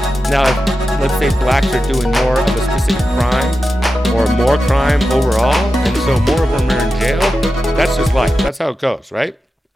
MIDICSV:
0, 0, Header, 1, 8, 480
1, 0, Start_track
1, 0, Tempo, 422535
1, 1480, Time_signature, 4, 2, 24, 8
1, 9639, End_track
2, 0, Start_track
2, 0, Title_t, "Digital synth lead"
2, 0, Program_c, 0, 84
2, 760, Note_on_c, 0, 82, 98
2, 1453, Note_off_c, 0, 82, 0
2, 1480, Note_on_c, 0, 82, 95
2, 1818, Note_off_c, 0, 82, 0
2, 1847, Note_on_c, 0, 82, 94
2, 1996, Note_off_c, 0, 82, 0
2, 2681, Note_on_c, 0, 82, 96
2, 3374, Note_off_c, 0, 82, 0
2, 3400, Note_on_c, 0, 82, 94
2, 3738, Note_off_c, 0, 82, 0
2, 3768, Note_on_c, 0, 82, 99
2, 3916, Note_off_c, 0, 82, 0
2, 4601, Note_on_c, 0, 85, 93
2, 5294, Note_off_c, 0, 85, 0
2, 5320, Note_on_c, 0, 82, 99
2, 5658, Note_off_c, 0, 82, 0
2, 5689, Note_on_c, 0, 82, 99
2, 5837, Note_off_c, 0, 82, 0
2, 6520, Note_on_c, 0, 83, 106
2, 6618, Note_off_c, 0, 83, 0
2, 6648, Note_on_c, 0, 85, 112
2, 6973, Note_off_c, 0, 85, 0
2, 7000, Note_on_c, 0, 83, 93
2, 7160, Note_off_c, 0, 83, 0
2, 7240, Note_on_c, 0, 80, 91
2, 7578, Note_off_c, 0, 80, 0
2, 7608, Note_on_c, 0, 80, 103
2, 7756, Note_off_c, 0, 80, 0
2, 8440, Note_on_c, 0, 85, 98
2, 9133, Note_off_c, 0, 85, 0
2, 9159, Note_on_c, 0, 80, 95
2, 9498, Note_off_c, 0, 80, 0
2, 9528, Note_on_c, 0, 80, 99
2, 9639, Note_off_c, 0, 80, 0
2, 9639, End_track
3, 0, Start_track
3, 0, Title_t, "Synth pluck"
3, 0, Program_c, 1, 84
3, 279, Note_on_c, 1, 76, 77
3, 279, Note_on_c, 1, 80, 93
3, 472, Note_off_c, 1, 76, 0
3, 472, Note_off_c, 1, 80, 0
3, 649, Note_on_c, 1, 73, 78
3, 650, Note_on_c, 1, 76, 95
3, 834, Note_off_c, 1, 73, 0
3, 834, Note_off_c, 1, 76, 0
3, 1002, Note_on_c, 1, 80, 94
3, 1003, Note_on_c, 1, 76, 79
3, 1135, Note_off_c, 1, 76, 0
3, 1135, Note_off_c, 1, 80, 0
3, 1243, Note_on_c, 1, 78, 97
3, 1244, Note_on_c, 1, 70, 76
3, 1434, Note_off_c, 1, 70, 0
3, 1434, Note_off_c, 1, 78, 0
3, 1611, Note_on_c, 1, 76, 75
3, 1611, Note_on_c, 1, 80, 94
3, 1794, Note_off_c, 1, 80, 0
3, 1795, Note_off_c, 1, 76, 0
3, 1961, Note_on_c, 1, 70, 72
3, 1962, Note_on_c, 1, 78, 96
3, 2153, Note_off_c, 1, 70, 0
3, 2153, Note_off_c, 1, 78, 0
3, 2330, Note_on_c, 1, 70, 82
3, 2330, Note_on_c, 1, 78, 97
3, 2514, Note_off_c, 1, 70, 0
3, 2514, Note_off_c, 1, 78, 0
3, 2679, Note_on_c, 1, 76, 79
3, 2679, Note_on_c, 1, 80, 94
3, 2872, Note_off_c, 1, 76, 0
3, 2872, Note_off_c, 1, 80, 0
3, 3048, Note_on_c, 1, 80, 98
3, 3049, Note_on_c, 1, 76, 77
3, 3233, Note_off_c, 1, 80, 0
3, 3234, Note_off_c, 1, 76, 0
3, 3400, Note_on_c, 1, 75, 78
3, 3400, Note_on_c, 1, 78, 99
3, 3592, Note_off_c, 1, 75, 0
3, 3592, Note_off_c, 1, 78, 0
3, 3769, Note_on_c, 1, 75, 76
3, 3770, Note_on_c, 1, 78, 95
3, 3953, Note_off_c, 1, 75, 0
3, 3954, Note_off_c, 1, 78, 0
3, 4120, Note_on_c, 1, 78, 101
3, 4121, Note_on_c, 1, 75, 78
3, 4312, Note_off_c, 1, 75, 0
3, 4312, Note_off_c, 1, 78, 0
3, 4488, Note_on_c, 1, 71, 78
3, 4488, Note_on_c, 1, 75, 93
3, 4673, Note_off_c, 1, 71, 0
3, 4673, Note_off_c, 1, 75, 0
3, 4840, Note_on_c, 1, 75, 83
3, 4840, Note_on_c, 1, 78, 92
3, 4974, Note_off_c, 1, 75, 0
3, 4974, Note_off_c, 1, 78, 0
3, 5082, Note_on_c, 1, 71, 77
3, 5082, Note_on_c, 1, 75, 97
3, 5273, Note_off_c, 1, 71, 0
3, 5273, Note_off_c, 1, 75, 0
3, 5451, Note_on_c, 1, 75, 76
3, 5452, Note_on_c, 1, 78, 91
3, 5634, Note_off_c, 1, 75, 0
3, 5635, Note_off_c, 1, 78, 0
3, 5802, Note_on_c, 1, 71, 74
3, 5802, Note_on_c, 1, 75, 94
3, 5993, Note_off_c, 1, 71, 0
3, 5993, Note_off_c, 1, 75, 0
3, 6170, Note_on_c, 1, 75, 82
3, 6171, Note_on_c, 1, 78, 94
3, 6354, Note_off_c, 1, 75, 0
3, 6354, Note_off_c, 1, 78, 0
3, 6522, Note_on_c, 1, 82, 97
3, 6523, Note_on_c, 1, 78, 75
3, 6713, Note_off_c, 1, 78, 0
3, 6713, Note_off_c, 1, 82, 0
3, 6890, Note_on_c, 1, 82, 80
3, 6891, Note_on_c, 1, 85, 94
3, 7074, Note_off_c, 1, 82, 0
3, 7075, Note_off_c, 1, 85, 0
3, 7240, Note_on_c, 1, 68, 80
3, 7240, Note_on_c, 1, 76, 99
3, 7432, Note_off_c, 1, 68, 0
3, 7432, Note_off_c, 1, 76, 0
3, 7609, Note_on_c, 1, 76, 97
3, 7610, Note_on_c, 1, 68, 77
3, 7794, Note_off_c, 1, 68, 0
3, 7794, Note_off_c, 1, 76, 0
3, 7961, Note_on_c, 1, 68, 79
3, 7961, Note_on_c, 1, 76, 93
3, 8153, Note_off_c, 1, 68, 0
3, 8153, Note_off_c, 1, 76, 0
3, 8329, Note_on_c, 1, 64, 79
3, 8330, Note_on_c, 1, 73, 100
3, 8514, Note_off_c, 1, 64, 0
3, 8514, Note_off_c, 1, 73, 0
3, 8681, Note_on_c, 1, 68, 83
3, 8681, Note_on_c, 1, 76, 93
3, 8814, Note_off_c, 1, 68, 0
3, 8814, Note_off_c, 1, 76, 0
3, 8921, Note_on_c, 1, 71, 76
3, 8921, Note_on_c, 1, 75, 99
3, 9113, Note_off_c, 1, 71, 0
3, 9113, Note_off_c, 1, 75, 0
3, 9291, Note_on_c, 1, 68, 76
3, 9291, Note_on_c, 1, 76, 95
3, 9474, Note_off_c, 1, 76, 0
3, 9475, Note_off_c, 1, 68, 0
3, 9639, End_track
4, 0, Start_track
4, 0, Title_t, "Supersaw synth"
4, 0, Program_c, 2, 81
4, 759, Note_on_c, 2, 73, 87
4, 759, Note_on_c, 2, 76, 86
4, 760, Note_on_c, 2, 66, 100
4, 760, Note_on_c, 2, 75, 88
4, 760, Note_on_c, 2, 80, 88
4, 760, Note_on_c, 2, 82, 108
4, 1453, Note_off_c, 2, 73, 0
4, 1453, Note_off_c, 2, 75, 0
4, 1453, Note_off_c, 2, 76, 0
4, 1453, Note_off_c, 2, 82, 0
4, 1454, Note_off_c, 2, 66, 0
4, 1454, Note_off_c, 2, 80, 0
4, 1479, Note_on_c, 2, 66, 86
4, 1479, Note_on_c, 2, 73, 81
4, 1479, Note_on_c, 2, 75, 76
4, 1479, Note_on_c, 2, 76, 77
4, 1479, Note_on_c, 2, 82, 89
4, 1480, Note_on_c, 2, 80, 77
4, 1817, Note_off_c, 2, 66, 0
4, 1817, Note_off_c, 2, 73, 0
4, 1817, Note_off_c, 2, 75, 0
4, 1817, Note_off_c, 2, 76, 0
4, 1818, Note_off_c, 2, 80, 0
4, 1818, Note_off_c, 2, 82, 0
4, 1848, Note_on_c, 2, 66, 85
4, 1848, Note_on_c, 2, 73, 75
4, 1848, Note_on_c, 2, 75, 79
4, 1848, Note_on_c, 2, 76, 77
4, 1848, Note_on_c, 2, 80, 78
4, 1848, Note_on_c, 2, 82, 90
4, 1996, Note_off_c, 2, 66, 0
4, 1996, Note_off_c, 2, 73, 0
4, 1996, Note_off_c, 2, 75, 0
4, 1996, Note_off_c, 2, 76, 0
4, 1996, Note_off_c, 2, 80, 0
4, 1996, Note_off_c, 2, 82, 0
4, 2679, Note_on_c, 2, 66, 92
4, 2679, Note_on_c, 2, 73, 88
4, 2679, Note_on_c, 2, 76, 89
4, 2679, Note_on_c, 2, 80, 90
4, 2680, Note_on_c, 2, 75, 82
4, 2680, Note_on_c, 2, 82, 107
4, 3373, Note_off_c, 2, 66, 0
4, 3373, Note_off_c, 2, 73, 0
4, 3373, Note_off_c, 2, 75, 0
4, 3373, Note_off_c, 2, 76, 0
4, 3373, Note_off_c, 2, 80, 0
4, 3373, Note_off_c, 2, 82, 0
4, 3400, Note_on_c, 2, 59, 88
4, 3400, Note_on_c, 2, 71, 77
4, 3400, Note_on_c, 2, 73, 80
4, 3400, Note_on_c, 2, 75, 80
4, 3400, Note_on_c, 2, 82, 92
4, 3738, Note_off_c, 2, 59, 0
4, 3738, Note_off_c, 2, 71, 0
4, 3738, Note_off_c, 2, 73, 0
4, 3738, Note_off_c, 2, 75, 0
4, 3738, Note_off_c, 2, 82, 0
4, 3768, Note_on_c, 2, 59, 86
4, 3768, Note_on_c, 2, 71, 77
4, 3768, Note_on_c, 2, 73, 74
4, 3768, Note_on_c, 2, 75, 79
4, 3768, Note_on_c, 2, 82, 90
4, 3916, Note_off_c, 2, 59, 0
4, 3916, Note_off_c, 2, 71, 0
4, 3916, Note_off_c, 2, 73, 0
4, 3916, Note_off_c, 2, 75, 0
4, 3916, Note_off_c, 2, 82, 0
4, 4599, Note_on_c, 2, 71, 91
4, 4599, Note_on_c, 2, 73, 88
4, 4600, Note_on_c, 2, 59, 92
4, 4600, Note_on_c, 2, 75, 86
4, 4600, Note_on_c, 2, 85, 111
4, 5293, Note_off_c, 2, 71, 0
4, 5293, Note_off_c, 2, 73, 0
4, 5293, Note_off_c, 2, 75, 0
4, 5294, Note_off_c, 2, 59, 0
4, 5294, Note_off_c, 2, 85, 0
4, 5319, Note_on_c, 2, 59, 89
4, 5319, Note_on_c, 2, 82, 92
4, 5320, Note_on_c, 2, 71, 75
4, 5320, Note_on_c, 2, 73, 77
4, 5320, Note_on_c, 2, 75, 76
4, 5658, Note_off_c, 2, 59, 0
4, 5658, Note_off_c, 2, 71, 0
4, 5658, Note_off_c, 2, 73, 0
4, 5658, Note_off_c, 2, 75, 0
4, 5658, Note_off_c, 2, 82, 0
4, 5688, Note_on_c, 2, 59, 86
4, 5688, Note_on_c, 2, 71, 76
4, 5688, Note_on_c, 2, 73, 79
4, 5688, Note_on_c, 2, 75, 74
4, 5688, Note_on_c, 2, 82, 89
4, 5836, Note_off_c, 2, 59, 0
4, 5836, Note_off_c, 2, 71, 0
4, 5836, Note_off_c, 2, 73, 0
4, 5836, Note_off_c, 2, 75, 0
4, 5836, Note_off_c, 2, 82, 0
4, 6520, Note_on_c, 2, 73, 94
4, 6520, Note_on_c, 2, 75, 90
4, 6520, Note_on_c, 2, 83, 111
4, 6521, Note_on_c, 2, 59, 103
4, 6521, Note_on_c, 2, 71, 96
4, 6618, Note_off_c, 2, 59, 0
4, 6618, Note_off_c, 2, 71, 0
4, 6618, Note_off_c, 2, 73, 0
4, 6618, Note_off_c, 2, 75, 0
4, 6618, Note_off_c, 2, 83, 0
4, 6649, Note_on_c, 2, 59, 101
4, 6649, Note_on_c, 2, 71, 94
4, 6649, Note_on_c, 2, 73, 91
4, 6649, Note_on_c, 2, 75, 96
4, 6649, Note_on_c, 2, 85, 112
4, 6974, Note_off_c, 2, 59, 0
4, 6974, Note_off_c, 2, 71, 0
4, 6974, Note_off_c, 2, 73, 0
4, 6974, Note_off_c, 2, 75, 0
4, 6974, Note_off_c, 2, 85, 0
4, 7000, Note_on_c, 2, 59, 80
4, 7000, Note_on_c, 2, 71, 75
4, 7000, Note_on_c, 2, 73, 74
4, 7000, Note_on_c, 2, 75, 79
4, 7000, Note_on_c, 2, 83, 87
4, 7160, Note_off_c, 2, 59, 0
4, 7160, Note_off_c, 2, 71, 0
4, 7160, Note_off_c, 2, 73, 0
4, 7160, Note_off_c, 2, 75, 0
4, 7160, Note_off_c, 2, 83, 0
4, 7239, Note_on_c, 2, 78, 75
4, 7240, Note_on_c, 2, 64, 88
4, 7240, Note_on_c, 2, 71, 80
4, 7240, Note_on_c, 2, 75, 76
4, 7240, Note_on_c, 2, 80, 91
4, 7578, Note_off_c, 2, 64, 0
4, 7578, Note_off_c, 2, 71, 0
4, 7578, Note_off_c, 2, 75, 0
4, 7578, Note_off_c, 2, 78, 0
4, 7578, Note_off_c, 2, 80, 0
4, 7608, Note_on_c, 2, 64, 85
4, 7608, Note_on_c, 2, 71, 78
4, 7608, Note_on_c, 2, 75, 80
4, 7608, Note_on_c, 2, 78, 73
4, 7608, Note_on_c, 2, 80, 98
4, 7756, Note_off_c, 2, 64, 0
4, 7756, Note_off_c, 2, 71, 0
4, 7756, Note_off_c, 2, 75, 0
4, 7756, Note_off_c, 2, 78, 0
4, 7756, Note_off_c, 2, 80, 0
4, 8440, Note_on_c, 2, 64, 93
4, 8441, Note_on_c, 2, 71, 87
4, 8441, Note_on_c, 2, 75, 88
4, 8441, Note_on_c, 2, 78, 86
4, 8441, Note_on_c, 2, 85, 108
4, 9134, Note_off_c, 2, 64, 0
4, 9134, Note_off_c, 2, 71, 0
4, 9134, Note_off_c, 2, 75, 0
4, 9134, Note_off_c, 2, 78, 0
4, 9134, Note_off_c, 2, 85, 0
4, 9160, Note_on_c, 2, 71, 77
4, 9160, Note_on_c, 2, 75, 75
4, 9160, Note_on_c, 2, 80, 97
4, 9161, Note_on_c, 2, 64, 83
4, 9161, Note_on_c, 2, 78, 74
4, 9498, Note_off_c, 2, 64, 0
4, 9498, Note_off_c, 2, 71, 0
4, 9498, Note_off_c, 2, 75, 0
4, 9498, Note_off_c, 2, 78, 0
4, 9498, Note_off_c, 2, 80, 0
4, 9528, Note_on_c, 2, 64, 82
4, 9528, Note_on_c, 2, 71, 77
4, 9528, Note_on_c, 2, 75, 75
4, 9528, Note_on_c, 2, 78, 77
4, 9528, Note_on_c, 2, 80, 93
4, 9639, Note_off_c, 2, 64, 0
4, 9639, Note_off_c, 2, 71, 0
4, 9639, Note_off_c, 2, 75, 0
4, 9639, Note_off_c, 2, 78, 0
4, 9639, Note_off_c, 2, 80, 0
4, 9639, End_track
5, 0, Start_track
5, 0, Title_t, "Synth arpeggio sound"
5, 0, Program_c, 3, 84
5, 7241, Note_on_c, 3, 66, 84
5, 7322, Note_off_c, 3, 66, 0
5, 7369, Note_on_c, 3, 68, 78
5, 7440, Note_off_c, 3, 68, 0
5, 7480, Note_on_c, 3, 71, 110
5, 7562, Note_off_c, 3, 71, 0
5, 7608, Note_on_c, 3, 75, 108
5, 7715, Note_off_c, 3, 75, 0
5, 7720, Note_on_c, 3, 76, 84
5, 7801, Note_off_c, 3, 76, 0
5, 7848, Note_on_c, 3, 66, 105
5, 7919, Note_off_c, 3, 66, 0
5, 7960, Note_on_c, 3, 68, 80
5, 8042, Note_off_c, 3, 68, 0
5, 8087, Note_on_c, 3, 71, 77
5, 8159, Note_off_c, 3, 71, 0
5, 8198, Note_on_c, 3, 66, 83
5, 8281, Note_off_c, 3, 66, 0
5, 8327, Note_on_c, 3, 68, 82
5, 8399, Note_off_c, 3, 68, 0
5, 8440, Note_on_c, 3, 71, 100
5, 8521, Note_off_c, 3, 71, 0
5, 8569, Note_on_c, 3, 75, 96
5, 8675, Note_off_c, 3, 75, 0
5, 8680, Note_on_c, 3, 76, 76
5, 8762, Note_off_c, 3, 76, 0
5, 8809, Note_on_c, 3, 66, 99
5, 8880, Note_off_c, 3, 66, 0
5, 8920, Note_on_c, 3, 68, 76
5, 9002, Note_off_c, 3, 68, 0
5, 9049, Note_on_c, 3, 71, 81
5, 9120, Note_off_c, 3, 71, 0
5, 9161, Note_on_c, 3, 66, 86
5, 9242, Note_off_c, 3, 66, 0
5, 9290, Note_on_c, 3, 68, 78
5, 9360, Note_off_c, 3, 68, 0
5, 9402, Note_on_c, 3, 71, 111
5, 9482, Note_off_c, 3, 71, 0
5, 9530, Note_on_c, 3, 75, 111
5, 9635, Note_off_c, 3, 75, 0
5, 9639, End_track
6, 0, Start_track
6, 0, Title_t, "Ambient pad"
6, 0, Program_c, 4, 92
6, 0, Note_on_c, 4, 54, 77
6, 0, Note_on_c, 4, 56, 72
6, 0, Note_on_c, 4, 64, 93
6, 3362, Note_off_c, 4, 54, 0
6, 3362, Note_off_c, 4, 64, 0
6, 3398, Note_on_c, 4, 59, 73
6, 3398, Note_on_c, 4, 75, 89
6, 7195, Note_off_c, 4, 56, 0
6, 7201, Note_off_c, 4, 59, 0
6, 7239, Note_on_c, 4, 52, 82
6, 7240, Note_on_c, 4, 66, 71
6, 7240, Note_on_c, 4, 68, 88
6, 9639, Note_off_c, 4, 52, 0
6, 9639, Note_off_c, 4, 66, 0
6, 9639, Note_off_c, 4, 68, 0
6, 9639, Note_off_c, 4, 75, 0
6, 9639, End_track
7, 0, Start_track
7, 0, Title_t, "Sub bass"
7, 0, Program_c, 5, 38
7, 0, Note_on_c, 5, 30, 90
7, 3378, Note_off_c, 5, 30, 0
7, 3401, Note_on_c, 5, 35, 91
7, 7218, Note_off_c, 5, 35, 0
7, 7242, Note_on_c, 5, 28, 86
7, 9639, Note_off_c, 5, 28, 0
7, 9639, End_track
8, 0, Start_track
8, 0, Title_t, "Drums"
8, 40, Note_on_c, 9, 42, 82
8, 154, Note_off_c, 9, 42, 0
8, 169, Note_on_c, 9, 42, 59
8, 280, Note_on_c, 9, 46, 97
8, 283, Note_off_c, 9, 42, 0
8, 323, Note_on_c, 9, 42, 60
8, 360, Note_off_c, 9, 42, 0
8, 360, Note_on_c, 9, 42, 78
8, 394, Note_off_c, 9, 46, 0
8, 474, Note_off_c, 9, 42, 0
8, 521, Note_on_c, 9, 39, 115
8, 521, Note_on_c, 9, 42, 80
8, 634, Note_off_c, 9, 39, 0
8, 634, Note_off_c, 9, 42, 0
8, 760, Note_on_c, 9, 40, 83
8, 760, Note_on_c, 9, 42, 61
8, 874, Note_off_c, 9, 40, 0
8, 874, Note_off_c, 9, 42, 0
8, 1000, Note_on_c, 9, 42, 71
8, 1113, Note_off_c, 9, 42, 0
8, 1240, Note_on_c, 9, 42, 59
8, 1354, Note_off_c, 9, 42, 0
8, 1480, Note_on_c, 9, 36, 112
8, 1480, Note_on_c, 9, 42, 76
8, 1593, Note_off_c, 9, 42, 0
8, 1594, Note_off_c, 9, 36, 0
8, 1720, Note_on_c, 9, 36, 104
8, 1720, Note_on_c, 9, 42, 66
8, 1834, Note_off_c, 9, 36, 0
8, 1834, Note_off_c, 9, 42, 0
8, 1849, Note_on_c, 9, 40, 68
8, 1960, Note_on_c, 9, 42, 82
8, 1962, Note_off_c, 9, 40, 0
8, 2074, Note_off_c, 9, 42, 0
8, 2089, Note_on_c, 9, 42, 62
8, 2200, Note_on_c, 9, 46, 98
8, 2203, Note_off_c, 9, 42, 0
8, 2244, Note_on_c, 9, 42, 66
8, 2280, Note_off_c, 9, 42, 0
8, 2280, Note_on_c, 9, 42, 80
8, 2314, Note_off_c, 9, 46, 0
8, 2394, Note_off_c, 9, 42, 0
8, 2440, Note_on_c, 9, 39, 117
8, 2440, Note_on_c, 9, 42, 79
8, 2553, Note_off_c, 9, 39, 0
8, 2553, Note_off_c, 9, 42, 0
8, 2680, Note_on_c, 9, 42, 64
8, 2794, Note_off_c, 9, 42, 0
8, 2809, Note_on_c, 9, 39, 35
8, 2809, Note_on_c, 9, 40, 83
8, 2920, Note_on_c, 9, 42, 74
8, 2922, Note_off_c, 9, 39, 0
8, 2922, Note_off_c, 9, 40, 0
8, 3034, Note_off_c, 9, 42, 0
8, 3160, Note_on_c, 9, 36, 104
8, 3161, Note_on_c, 9, 42, 61
8, 3274, Note_off_c, 9, 36, 0
8, 3274, Note_off_c, 9, 42, 0
8, 3289, Note_on_c, 9, 40, 86
8, 3401, Note_on_c, 9, 36, 113
8, 3401, Note_on_c, 9, 42, 79
8, 3403, Note_off_c, 9, 40, 0
8, 3514, Note_off_c, 9, 36, 0
8, 3515, Note_off_c, 9, 42, 0
8, 3640, Note_on_c, 9, 42, 69
8, 3641, Note_on_c, 9, 36, 101
8, 3754, Note_off_c, 9, 36, 0
8, 3754, Note_off_c, 9, 42, 0
8, 3769, Note_on_c, 9, 40, 66
8, 3881, Note_on_c, 9, 42, 84
8, 3883, Note_off_c, 9, 40, 0
8, 3994, Note_off_c, 9, 42, 0
8, 4009, Note_on_c, 9, 42, 66
8, 4120, Note_on_c, 9, 46, 99
8, 4123, Note_off_c, 9, 42, 0
8, 4163, Note_on_c, 9, 42, 69
8, 4200, Note_off_c, 9, 42, 0
8, 4200, Note_on_c, 9, 42, 81
8, 4234, Note_off_c, 9, 46, 0
8, 4314, Note_off_c, 9, 42, 0
8, 4360, Note_on_c, 9, 39, 114
8, 4360, Note_on_c, 9, 42, 77
8, 4474, Note_off_c, 9, 39, 0
8, 4474, Note_off_c, 9, 42, 0
8, 4600, Note_on_c, 9, 40, 82
8, 4600, Note_on_c, 9, 42, 64
8, 4714, Note_off_c, 9, 40, 0
8, 4714, Note_off_c, 9, 42, 0
8, 4841, Note_on_c, 9, 42, 80
8, 4955, Note_off_c, 9, 42, 0
8, 5081, Note_on_c, 9, 42, 68
8, 5195, Note_off_c, 9, 42, 0
8, 5321, Note_on_c, 9, 36, 123
8, 5321, Note_on_c, 9, 42, 84
8, 5434, Note_off_c, 9, 42, 0
8, 5435, Note_off_c, 9, 36, 0
8, 5561, Note_on_c, 9, 36, 104
8, 5561, Note_on_c, 9, 42, 74
8, 5675, Note_off_c, 9, 36, 0
8, 5675, Note_off_c, 9, 42, 0
8, 5690, Note_on_c, 9, 40, 59
8, 5801, Note_on_c, 9, 42, 86
8, 5803, Note_off_c, 9, 40, 0
8, 5915, Note_off_c, 9, 42, 0
8, 5930, Note_on_c, 9, 42, 62
8, 6042, Note_on_c, 9, 46, 102
8, 6044, Note_off_c, 9, 42, 0
8, 6085, Note_on_c, 9, 42, 69
8, 6122, Note_off_c, 9, 42, 0
8, 6122, Note_on_c, 9, 42, 87
8, 6155, Note_off_c, 9, 46, 0
8, 6236, Note_off_c, 9, 42, 0
8, 6282, Note_on_c, 9, 39, 113
8, 6282, Note_on_c, 9, 42, 79
8, 6395, Note_off_c, 9, 39, 0
8, 6395, Note_off_c, 9, 42, 0
8, 6522, Note_on_c, 9, 42, 66
8, 6636, Note_off_c, 9, 42, 0
8, 6650, Note_on_c, 9, 36, 57
8, 6650, Note_on_c, 9, 39, 34
8, 6650, Note_on_c, 9, 40, 77
8, 6762, Note_on_c, 9, 38, 60
8, 6762, Note_on_c, 9, 42, 80
8, 6763, Note_off_c, 9, 36, 0
8, 6764, Note_off_c, 9, 39, 0
8, 6764, Note_off_c, 9, 40, 0
8, 6876, Note_off_c, 9, 38, 0
8, 6876, Note_off_c, 9, 42, 0
8, 6890, Note_on_c, 9, 48, 60
8, 7001, Note_on_c, 9, 36, 104
8, 7001, Note_on_c, 9, 42, 66
8, 7001, Note_on_c, 9, 47, 87
8, 7004, Note_off_c, 9, 48, 0
8, 7115, Note_off_c, 9, 36, 0
8, 7115, Note_off_c, 9, 42, 0
8, 7115, Note_off_c, 9, 47, 0
8, 7130, Note_on_c, 9, 38, 88
8, 7241, Note_on_c, 9, 36, 117
8, 7241, Note_on_c, 9, 42, 83
8, 7241, Note_on_c, 9, 51, 47
8, 7243, Note_off_c, 9, 38, 0
8, 7355, Note_off_c, 9, 36, 0
8, 7355, Note_off_c, 9, 42, 0
8, 7355, Note_off_c, 9, 51, 0
8, 7481, Note_on_c, 9, 36, 107
8, 7481, Note_on_c, 9, 42, 74
8, 7595, Note_off_c, 9, 36, 0
8, 7595, Note_off_c, 9, 42, 0
8, 7609, Note_on_c, 9, 40, 58
8, 7722, Note_on_c, 9, 42, 91
8, 7723, Note_off_c, 9, 40, 0
8, 7835, Note_off_c, 9, 42, 0
8, 7850, Note_on_c, 9, 42, 63
8, 7962, Note_on_c, 9, 46, 94
8, 7964, Note_off_c, 9, 42, 0
8, 8004, Note_on_c, 9, 42, 73
8, 8041, Note_off_c, 9, 42, 0
8, 8041, Note_on_c, 9, 42, 86
8, 8075, Note_off_c, 9, 46, 0
8, 8155, Note_off_c, 9, 42, 0
8, 8202, Note_on_c, 9, 39, 121
8, 8202, Note_on_c, 9, 42, 85
8, 8315, Note_off_c, 9, 39, 0
8, 8315, Note_off_c, 9, 42, 0
8, 8442, Note_on_c, 9, 40, 71
8, 8442, Note_on_c, 9, 42, 65
8, 8555, Note_off_c, 9, 40, 0
8, 8555, Note_off_c, 9, 42, 0
8, 8681, Note_on_c, 9, 42, 78
8, 8795, Note_off_c, 9, 42, 0
8, 8921, Note_on_c, 9, 42, 68
8, 9035, Note_off_c, 9, 42, 0
8, 9161, Note_on_c, 9, 36, 125
8, 9161, Note_on_c, 9, 42, 80
8, 9161, Note_on_c, 9, 51, 47
8, 9275, Note_off_c, 9, 36, 0
8, 9275, Note_off_c, 9, 42, 0
8, 9275, Note_off_c, 9, 51, 0
8, 9401, Note_on_c, 9, 36, 113
8, 9401, Note_on_c, 9, 42, 70
8, 9515, Note_off_c, 9, 36, 0
8, 9515, Note_off_c, 9, 42, 0
8, 9530, Note_on_c, 9, 40, 61
8, 9639, Note_off_c, 9, 40, 0
8, 9639, End_track
0, 0, End_of_file